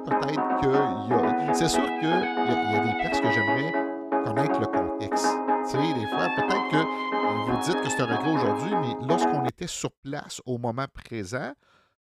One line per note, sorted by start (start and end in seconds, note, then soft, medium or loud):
0.11 0.27 C4 loud
0.11 0.26 D#4 medium
0.11 0.26 G#4 loud
0.37 0.44 C4 medium
0.37 0.45 D#4 medium
0.37 0.45 F#4 loud
0.50 0.65 C4 medium
0.50 0.66 D#4 medium
0.50 0.65 F#4 medium
0.74 0.97 C4 loud
0.74 0.97 D#4 medium
0.74 0.97 F#4 loud
1.11 1.19 B3 loud
1.11 1.19 E4 medium
1.11 1.19 G#4 loud
1.23 1.40 B3 loud
1.23 1.40 E4 medium
1.23 1.40 B4 loud
1.48 1.64 B3 loud
1.48 1.65 E4 medium
1.48 1.65 G#4 loud
1.73 1.96 B3 medium
1.73 1.97 E4 medium
1.73 1.97 G#4 medium
1.73 1.98 E5 medium
1.99 2.25 G#5 loud
2.11 2.26 B3 medium
2.11 2.26 E4 medium
2.11 2.26 G#4 medium
2.23 3.01 F#5 loud
2.37 2.44 B3 medium
2.37 2.44 E4 medium
2.37 2.44 G#4 medium
2.48 2.64 B3 medium
2.48 2.65 E4 medium
2.48 2.65 G#4 medium
2.73 2.97 B3 medium
2.73 2.96 E4 medium
2.73 2.97 G#4 medium
2.99 3.23 E5 loud
3.12 3.19 C#4 medium
3.12 3.19 E4 medium
3.12 3.19 G#4 medium
3.23 3.39 C#4 medium
3.23 3.39 E4 medium
3.23 3.39 G#4 medium
3.23 3.70 B5 loud
3.47 3.64 C#4 medium
3.47 3.64 E4 medium
3.47 3.64 G#4 medium
3.73 3.96 C#4 medium
3.73 3.97 E4 medium
3.73 3.96 G#4 medium
4.12 4.26 C#4 medium
4.12 4.27 E4 medium
4.12 4.26 G#4 loud
4.36 4.44 C#4 medium
4.36 4.44 E4 medium
4.36 4.44 G#4 loud
4.49 4.65 C#4 medium
4.49 4.65 E4 medium
4.49 4.65 F#4 medium
4.73 4.96 C#4 medium
4.73 4.96 E4 medium
4.73 4.96 G#4 loud
5.11 5.19 C4 medium
5.11 5.19 D#4 medium
5.11 5.19 G#4 loud
5.24 5.40 C4 loud
5.24 5.39 D#4 medium
5.24 5.40 G#4 loud
5.48 5.64 C4 medium
5.48 5.64 D#4 medium
5.48 5.64 G#4 loud
5.74 5.96 C4 medium
5.74 5.96 D#4 medium
5.74 5.97 G#4 medium
5.74 5.98 G#5 medium
5.99 6.26 G#5 loud
6.12 6.26 C4 medium
6.12 6.27 D#4 medium
6.12 6.26 F#4 medium
6.24 6.49 A5 loud
6.37 6.44 C4 medium
6.37 6.44 D#4 medium
6.37 6.44 G#4 medium
6.48 6.64 C4 medium
6.48 6.64 D#4 medium
6.48 6.64 F#4 medium
6.48 6.56 C6 loud
6.57 6.64 C6 medium
6.65 6.71 C6 medium
6.71 6.96 C4 medium
6.71 6.96 D#4 medium
6.71 6.96 G#4 medium
6.71 6.77 C6 medium
6.78 6.86 C6 medium
6.86 6.93 C6 medium
6.98 7.05 C6 loud
7.05 7.13 C6 medium
7.12 7.19 C4 medium
7.12 7.19 D#4 medium
7.12 7.19 G#4 medium
7.12 7.20 C6 loud
7.21 7.39 C4 medium
7.21 7.39 D#4 medium
7.21 7.39 G#4 medium
7.21 7.26 C6 medium
7.26 7.35 C6 medium
7.37 7.43 C6 medium
7.48 7.64 C4 medium
7.48 7.64 D#4 medium
7.48 7.64 F#4 medium
7.48 7.87 G#5 loud
7.73 7.96 C4 medium
7.73 7.96 D#4 medium
7.73 7.96 G#4 medium
7.85 8.00 A5 medium
7.99 8.23 G#5 loud
8.11 8.26 C4 medium
8.11 8.26 D#4 medium
8.11 8.26 F#4 medium
8.24 8.31 G#5 medium
8.32 8.43 C4 medium
8.32 8.43 D#4 medium
8.32 8.43 G#4 medium
8.32 8.39 G#5 medium
8.40 8.46 G#5 medium
8.46 8.63 C4 medium
8.46 8.63 D#4 medium
8.46 8.63 G#4 medium
8.46 8.54 G#5 medium
8.54 8.61 G#5 medium
8.62 8.68 G#5 medium
8.71 8.95 C4 medium
8.71 8.95 D#4 medium
8.71 8.95 G#4 medium
9.09 9.17 B3 medium
9.09 9.17 E4 medium
9.09 9.18 G#4 loud
9.21 9.38 B3 medium
9.21 9.38 E4 medium
9.21 9.38 G#4 loud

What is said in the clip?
Peut-être y a. C'est sûr qu'il y, a, y a des places que j'aimerais connaître le contexte. Tu sais, des fois, peut-être que vous dites que c'est un regret aujourd'hui, mais lorsqu'on était sur place au moment présent,